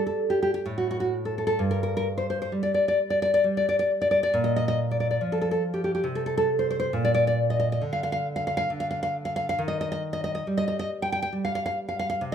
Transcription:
Already playing: G3
0.07 A4
0.30 G4
0.43 G4
0.54 G4
0.66 A2
0.78 F#4
0.91 F#4
1.00 F#4
1.25 A4
1.38 A4
1.47 A4
1.59 G2
1.71 A#4
1.83 A#4
1.97 A#4
2.18 C5
2.30 C5
2.42 C5
2.52 G3
2.63 D5
2.74 D5
2.88 D5
3.10 D5
3.22 D5
3.34 D5
3.44 G3
3.57 D5
3.69 D5
3.79 D5
4.02 D5
4.11 D5
4.23 D5
4.34 A#2
4.44 D#5
4.56 D#5
4.68 D#5
4.91 D5
5.00 D5
5.11 D5
5.21 F3
5.32 A4
5.41 A4
5.51 A4
5.74 G4
5.84 G4
5.95 G4
6.04 C3
6.15 A4
6.26 A4
6.37 A4
6.59 C5
6.71 C5
6.80 C5
6.93 A#2
7.05 D5
7.14 D5
7.27 D5
7.50 D#5
7.60 D#5
7.72 D#5
7.81 D3
7.93 F5
8.03 F5
8.12 F5
8.36 F5
8.47 F5
8.57 F5
8.70 D3
8.80 F5
8.91 F5
9.03 F5
9.25 F5
9.36 F5
9.49 F5
9.59 D#3
9.68 D#5
9.81 D#5
9.92 D#5
10.13 D#5
10.24 D#5
10.35 D#5
10.47 G3
10.58 D#5
10.68 D#5
10.79 D#5
11.02 G5
11.12 G5
11.22 G5
11.33 G3
11.45 F5
11.55 F5
11.66 F5
11.89 F5
11.99 F5
12.10 F5
12.21 C3

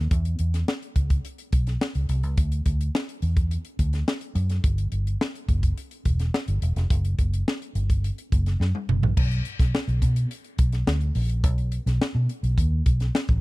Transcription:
0.11 E2, kick, closed hi-hat
0.25 closed hi-hat
0.39 E2, closed hi-hat
0.54 snare, closed hi-hat
0.68 snare
0.82 closed hi-hat
0.96 C#2, kick, closed hi-hat
1.10 kick, closed hi-hat
1.25 closed hi-hat
1.38 closed hi-hat
1.52 B1, kick, closed hi-hat
1.67 snare, closed hi-hat
1.81 snare
1.95 C#2, closed hi-hat
2.09 C2, closed hi-hat
2.23 C#2, closed hi-hat
2.37 D2, kick, closed hi-hat
2.52 closed hi-hat
2.66 D2, kick, closed hi-hat
2.81 closed hi-hat
2.95 snare
3.09 closed hi-hat
3.22 E2, closed hi-hat
3.37 kick, closed hi-hat
3.51 closed hi-hat
3.65 closed hi-hat
3.79 D2, kick, closed hi-hat
3.93 snare, closed hi-hat
4.08 snare
4.21 closed hi-hat
4.35 F#2, closed hi-hat
4.50 snare, closed hi-hat
4.64 G1, kick, closed hi-hat
4.78 closed hi-hat
4.92 G1, closed hi-hat
5.07 closed hi-hat
5.21 snare
5.35 closed hi-hat
5.48 F#1, kick, closed hi-hat
5.63 kick, closed hi-hat
5.78 closed hi-hat
5.91 closed hi-hat
6.05 E1, kick, closed hi-hat
6.19 snare, closed hi-hat
6.34 snare
6.48 G1, closed hi-hat
6.62 E1, closed hi-hat
6.76 F1, snare, closed hi-hat
6.90 F#1, kick, closed hi-hat
7.05 closed hi-hat
7.19 F#1, kick, closed hi-hat
7.34 closed hi-hat
7.48 snare
7.62 closed hi-hat
7.75 G1, closed hi-hat
7.90 kick, closed hi-hat
8.04 closed hi-hat
8.18 closed hi-hat
8.32 F#1, kick, closed hi-hat
8.46 snare, closed hi-hat
8.60 F#2, snare
8.75 high tom
8.89 F#1, mid tom
9.03 A#1, floor tom
9.17 B1, kick, crash
9.31 closed hi-hat
9.45 closed hi-hat
9.59 B1, kick, snare, closed hi-hat
9.75 snare
9.88 B1, closed hi-hat
10.02 B2, kick, closed hi-hat
10.16 closed hi-hat
10.31 closed hi-hat
10.44 closed hi-hat
10.58 B1, kick, closed hi-hat
10.72 snare, closed hi-hat
10.87 D2, snare
11.01 closed hi-hat
11.15 A#1, open hi-hat
11.30 closed hi-hat
11.44 B1, kick, closed hi-hat
11.58 closed hi-hat
11.72 closed hi-hat
11.86 B1, snare, closed hi-hat
12.01 muted fingered electric bass stroke, snare
12.15 B2
12.29 closed hi-hat
12.43 B1, closed hi-hat
12.58 D#2, kick, closed hi-hat
12.86 B1, kick, closed hi-hat
13.00 snare, closed hi-hat
13.15 snare
13.28 A1, kick, closed hi-hat

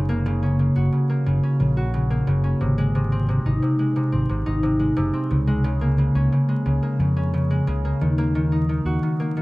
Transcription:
Already playing: F#1 C#3 D#4
0.09 A#3
0.26 C#3
0.43 C#4
0.59 C#3
0.76 F#1 F#4
0.92 C#3
1.09 A#3
1.26 F#1 C#3
1.43 C#4
1.60 A#1 C#3
1.77 F#4
1.94 C#3
2.10 A#3
2.27 F#1 C#3
2.44 C#4
2.61 G#1 C3
2.78 G#3
2.95 C3
3.12 C4
3.29 C3
3.46 G#1 D#4
3.62 C3
3.79 G#3
3.96 C3
4.12 G#1 C4
4.29 G#1 C3
4.46 G#1 D#4
4.63 C3
4.79 G#3
4.96 F#1 C3
5.14 C4
5.31 C#2 C#3
5.47 G#3
5.64 C#3
5.81 A#3
5.98 C#3
6.15 C#2 C#4
6.32 C#3
6.49 G#3
6.66 C#2 C#3
6.83 A#3
6.99 F2 C#3
7.17 C#4
7.34 C#3
7.51 G#3
7.67 C#2 C#3
7.85 A#3
8.01 D#2 D#3
8.18 A#3
8.35 D#3
8.52 D#4
8.69 D#3
8.85 D#2 F#4
9.03 D#3
9.20 A#3
9.37 D#3

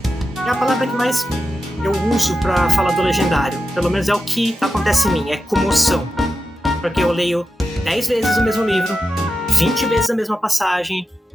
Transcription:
0.04 B1 C#3 F#3 B3 E4 G#4, kick, hi-hat pedal, ride
0.21 kick
0.36 F#4, hi-hat pedal, ride
0.52 B2 G#4, ride
0.68 C#3 F#3 B3 E4 G#4 A#4, snare, hi-hat pedal, ride
0.85 B4
0.99 hi-hat pedal, ride
1.16 ride
1.30 D#2 C3 F3 A#3 D#4 G#4, hi-hat pedal, ride
1.63 snare, hi-hat pedal, ride
1.78 D#2 A#4
1.93 G#4, hi-hat pedal, ride
2.11 snare
2.24 D#2 G#4, hi-hat pedal, ride
2.42 kick, ride
2.56 D#2 C3 F3 A#3 D#4 F4, kick, hi-hat pedal, ride
2.73 kick
2.87 muted fretless electric bass stroke, snare, hi-hat pedal, ride
3.03 C#2
3.19 C3 F3 A#3 D#4 G#4, snare, hi-hat pedal, ride
3.36 kick
3.51 hi-hat pedal, ride
3.68 snare, ride
3.81 C#2, hi-hat pedal, ride
4.14 hi-hat pedal, ride
4.30 ride
4.45 hi-hat pedal, ride
4.62 snare
4.75 D#2 G#4, hi-hat pedal, ride
4.93 C#5, kick, ride
5.05 D#2 A#3 C#4 D#4 A#4, kick, snare
5.54 D#2 A#3 C#4 D#4 A#4, kick, snare
5.69 D#2 A#3 C#4 D#4 A#4, kick, snare
5.84 D#2 A#3 C#4 D#4 A#4, kick
5.88 snare
6.17 D#2 A#3 C#4 D#4 A#4, kick, snare
6.64 D#2 A#3 C#4 D#4 A#4, kick, snare
6.96 D#2 A#3 C#4 D#4 A#4, kick, snare
7.60 D#3 G#3 C#4 F#4 A#4, muted fretless electric bass stroke, kick, crash
7.76 F#2, kick
7.91 hi-hat pedal, ride bell
8.08 muted fretless electric bass stroke
8.22 F#2 F#5, snare, hi-hat pedal, ride bell
8.40 kick
8.46 E5
8.54 hi-hat pedal, ride bell
8.68 F#3 F#5, snare
8.86 E5, hi-hat pedal, ride bell
9.02 F2
9.09 C#5
9.17 D#3 G#3 C#4 F#4 G#4, hi-hat pedal, ride bell
9.28 A#4
9.34 muted fretless electric bass stroke
9.48 C#2, hi-hat pedal, ride bell
9.66 snare
9.80 D#3 G#3 C#4 F#4 A#4, muted fretless electric bass stroke, hi-hat pedal
9.97 A#2, kick, snare, ride bell

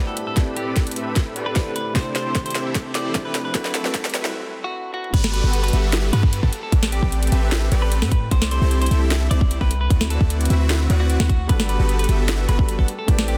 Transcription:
Already playing: G2 D3 G3 A3 D4 E4 G4 A4 B4 C5 D5 F#5 B5, riser
0.07 B3 F#4 G4 A4 F#5
0.17 A2 C4 D4 G4, closed hi-hat
0.27 A4
0.34 A3 C4 E4 G4 A4 B4 D5, kick, snare, closed hi-hat
0.39 D5
0.57 G4, closed hi-hat
0.67 C4 G4 A4 B4 D5
0.76 kick, snare, closed hi-hat
0.87 closed hi-hat
0.91 closed hi-hat
0.96 C4 G4 A4 B4 E5, closed hi-hat
1.16 kick, snare, closed hi-hat
1.36 C4 G4 A4 B4 D5, closed hi-hat
1.46 B4
1.55 A3 E4 G4 B4 C5 D5, kick, snare, closed hi-hat
1.66 C4 G4 A4 B4 F#5
1.76 B4, closed hi-hat
1.94 C3 A3 C4 D4 E4 G4 A4 C5 D5, kick, snare, closed hi-hat
2.15 C5, snare, closed hi-hat
2.26 C4 E4 G4 A4 C5
2.35 kick, snare, closed hi-hat
2.46 C5, closed hi-hat
2.50 closed hi-hat
2.55 C4 E4 G4 A4 E5, snare, closed hi-hat
2.75 kick, snare, closed hi-hat
2.95 C4 E4 G4 A4 C5 D5, snare, closed hi-hat
3.14 C3 A3 D4 E4 C5, kick, snare, closed hi-hat
3.25 C4 E4 G4 A4 B4 G5
3.35 snare, closed hi-hat
3.45 B4
3.53 D2 D3 A3 C4 E4 F#4 B4 D5, kick, snare, closed hi-hat
3.57 B4
3.65 snare
3.74 A4, snare, closed hi-hat
3.85 C4 E4 F#4 B4 D5, snare
3.94 kick, snare, closed hi-hat
4.05 snare, closed hi-hat
4.10 closed hi-hat
4.14 C4 E4 F#4 B4 E5, snare, closed hi-hat
4.25 snare
4.64 F#4
4.94 F#4, high tom
5.04 mid tom
5.14 G1 G3 B3 D4 F#4 G4 A4 B4 D5 F#5, kick, closed hi-hat, crash, downlifter
5.24 snare
5.33 B4, closed hi-hat
5.44 G1 B3 F#4 G4 A4 B4
5.53 closed hi-hat
5.63 B4, closed hi-hat
5.68 closed hi-hat
5.73 G1 B3 F#4 G4 A4 E5, closed hi-hat
5.93 snare, closed hi-hat
6.13 G2 B3 F#4 G4 A4 B4, closed hi-hat
6.23 kick
6.33 closed hi-hat
6.43 G2 B3 F#4 G4 A4 F#5, kick
6.52 A3 C4 G4, closed hi-hat
6.63 A4
6.72 A1 C4 G4 A4 B4 D5, kick, closed hi-hat
6.83 snare
6.92 G4, closed hi-hat
7.03 A1 C4 G4 A4 B4 D5, kick
7.12 closed hi-hat
7.23 closed hi-hat
7.27 closed hi-hat
7.32 A1 C4 G4 A4 B4 E5, closed hi-hat
7.52 snare, closed hi-hat
7.72 A1 C4 G4 A4 B4 D5, closed hi-hat
7.82 B4
7.92 closed hi-hat
8.02 A2 C4 G4 A4 B4 F#5, snare
8.11 B4, kick, closed hi-hat
8.31 C2 C3 G3 C4 D4 E4 G4 A4 C5 D5, kick, closed hi-hat
8.42 snare
8.51 C5, closed hi-hat
8.61 C2 C4 E4 G4 A4 C5
8.71 closed hi-hat
8.81 C5, closed hi-hat
8.86 closed hi-hat
8.91 C2 C4 E4 G4 A4 E5, closed hi-hat
9.11 snare, closed hi-hat
9.31 C2 C4 E4 G4 A4 C5 D5, closed hi-hat
9.41 kick
9.51 closed hi-hat
9.61 C2 C4 E4 G4 A4 B4 G5, kick
9.71 closed hi-hat
9.81 B4
9.90 D2 D3 C4 E4 F#4 B4 D5 F#5, kick, closed hi-hat
10.01 snare
10.10 A4, closed hi-hat
10.21 D2 C4 E4 F#4 B4 D5, kick
10.30 closed hi-hat
10.41 closed hi-hat
10.45 closed hi-hat
10.50 D2 C4 E4 F#4 B4 E5, closed hi-hat
10.70 snare, closed hi-hat
10.90 D2 C4 E4 F#4 B4 D5, closed hi-hat
11.00 F#4
11.10 closed hi-hat
11.20 D2 C4 E4 F#4 B4 F#5, snare
11.29 F#4, kick, closed hi-hat
11.47 G1 G3 B3 D4 F#4 G4 A4 B4 D5 F#5, kick, closed hi-hat, ride
11.51 B4
11.60 snare
11.69 B4, closed hi-hat
11.79 G1 B3 F#4 G4 A4 B4
11.89 closed hi-hat
11.99 B4, closed hi-hat
12.04 closed hi-hat
12.09 G1 B3 F#4 G4 A4 E5, closed hi-hat
12.29 snare, closed hi-hat
12.48 G1 B3 F#4 G4 A4 B4, closed hi-hat
12.58 G3 D4 F#4 A4 B4, kick
12.69 closed hi-hat
12.79 G1 B3 F#4 G4 A4 F#5, kick
12.88 A3 C4 G4, closed hi-hat
12.99 A4
13.06 A1 A3 C4 E4 G4 A4 B4 D5, kick, closed hi-hat, ride
13.10 D5
13.19 snare
13.28 G4, closed hi-hat

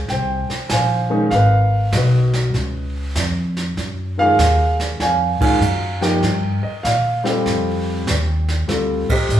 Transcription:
Already playing: G#4 C5
0.08 C2 C5 G5, brush sweep, kick, snare
0.49 muted upright bass stroke, snare
0.69 A#1 C5 F5 G#5, kick, snare, hi-hat pedal
1.10 D#3 G#3 C#4 D#4
1.31 G#1 A#4 B4 F5, brush sweep, kick, snare
1.92 B1 D#5, kick, snare, hi-hat pedal
1.97 F#4 B4
2.33 snare
2.54 C#2, brush sweep, kick, snare
3.15 F2, kick, snare, hi-hat pedal
3.57 snare
3.77 F#2, brush sweep, kick, snare
4.18 D#3 G#3 C#4 F4 G#4 A#4 F5
4.38 D#2, kick, snare, hi-hat pedal
4.80 snare
5.00 F2 C#5 F5 G#5, brush sweep, kick, snare
5.40 D#3 G#3 C#4 F4 C#5 F5 G#5, muted upright bass stroke, kick, ride
5.60 F#2, hi-hat pedal
6.01 F3 A#3 D#4 G4 A#4 G5, snare
6.05 D#5
6.22 G2, brush sweep, kick, snare
6.63 D#5, muted upright bass stroke
6.83 A#2 F5, kick, snare, hi-hat pedal
7.24 G3 C4 F4 A4 G5, snare
7.28 C5 D#5
7.45 F2, brush sweep, kick, snare
8.07 D#2, kick, snare, hi-hat pedal
8.48 snare
8.68 D2 G3 C4 F4 A4, brush sweep, kick, snare
9.09 G4 C5 D#5, muted upright bass stroke, kick, ride
9.29 A1, hi-hat pedal

